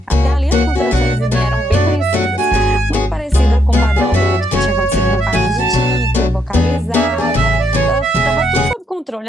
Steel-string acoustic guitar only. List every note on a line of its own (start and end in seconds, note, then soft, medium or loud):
0.10 0.31 C#3 medium
0.10 0.31 E3 medium
0.10 0.32 A#3 medium
0.10 0.32 C#4 medium
0.10 0.32 F#4 medium
0.51 0.62 C#3 medium
0.51 0.62 E3 medium
0.51 0.62 A#3 medium
0.51 0.62 C#4 medium
0.51 0.62 F#4 medium
0.75 0.91 A#3 soft
0.75 0.90 C#4 medium
0.75 0.90 F#4 medium
0.91 1.12 B2 medium
0.91 1.12 F#3 medium
0.91 1.12 A3 medium
0.91 1.12 D4 medium
0.91 1.13 F#4 medium
1.31 1.42 B2 medium
1.31 1.42 F#3 medium
1.31 1.42 A3 medium
1.31 1.42 D4 medium
1.31 1.43 F#4 medium
1.72 1.93 B2 medium
1.72 1.93 F#3 medium
1.72 1.93 A3 medium
1.72 1.94 D4 medium
1.72 1.94 F#4 medium
2.13 2.23 B2 medium
2.13 2.24 F#3 medium
2.13 2.24 A3 medium
2.13 2.24 D4 medium
2.13 2.24 F#4 medium
2.38 2.53 A3 soft
2.38 2.53 D4 medium
2.38 2.52 F#4 medium
2.54 2.74 D3 medium
2.54 2.74 F#3 medium
2.54 2.74 B3 medium
2.54 2.74 F#4 medium
2.54 2.74 G#4 medium
2.93 3.04 D3 medium
2.93 3.04 F#3 medium
2.93 3.04 B3 medium
2.93 3.04 F#4 medium
2.93 3.04 G#4 medium
3.34 3.54 C#3 medium
3.34 3.54 G#3 medium
3.34 3.54 B3 medium
3.34 3.54 F4 medium
3.34 3.55 G#4 medium
3.73 3.84 C#3 medium
3.73 3.84 G#3 medium
3.73 3.84 B3 medium
3.73 3.84 F4 medium
3.73 3.84 G#4 medium
3.96 4.13 B3 soft
3.96 4.12 F4 medium
3.96 4.12 G#4 medium
4.14 4.34 C#3 medium
4.14 4.34 E3 medium
4.14 4.35 A3 medium
4.14 4.35 C#4 medium
4.14 4.35 F#4 medium
4.51 4.63 C#3 medium
4.51 4.64 E3 medium
4.51 4.64 A3 medium
4.51 4.64 C#4 medium
4.51 4.64 F#4 medium
4.91 5.13 C#3 medium
4.91 5.14 E3 medium
4.91 5.14 A3 medium
4.91 5.14 C#4 medium
4.91 5.14 F#4 medium
5.33 5.44 C#3 medium
5.33 5.45 E3 medium
5.33 5.45 A3 medium
5.33 5.45 C#4 medium
5.33 5.45 F#4 loud
5.58 5.72 A3 soft
5.58 5.73 C#4 medium
5.58 5.73 F#4 medium
5.73 5.95 B2 medium
5.73 5.95 F#3 medium
5.73 5.95 A3 medium
5.73 5.95 D4 medium
5.73 5.95 F#4 medium
6.14 6.25 B2 medium
6.14 6.26 F#3 medium
6.14 6.26 A3 medium
6.14 6.26 D4 medium
6.14 6.26 F#4 medium
6.53 6.75 E3 medium
6.53 6.75 B3 medium
6.53 6.75 D4 medium
6.53 6.75 G#4 medium
6.94 7.05 E3 medium
6.94 7.06 B3 loud
6.94 7.06 D4 medium
6.94 7.06 G#4 medium
7.18 7.34 B3 soft
7.18 7.34 D4 medium
7.18 7.34 G#4 medium
7.34 7.55 C#3 medium
7.34 7.56 E3 medium
7.34 7.55 A3 medium
7.34 7.56 C#4 medium
7.34 7.56 G#4 medium
7.73 7.85 C#3 medium
7.73 7.86 E3 medium
7.73 7.86 A3 medium
7.73 7.86 C#4 medium
7.73 7.86 G#4 medium
8.15 8.36 C#3 medium
8.15 8.36 E3 medium
8.15 8.36 A3 medium
8.15 8.37 C#4 medium
8.15 8.37 G#4 medium
8.55 8.66 C#3 medium
8.55 8.66 E3 medium
8.55 8.67 A3 medium
8.55 8.67 C#4 medium
8.55 8.67 G#4 medium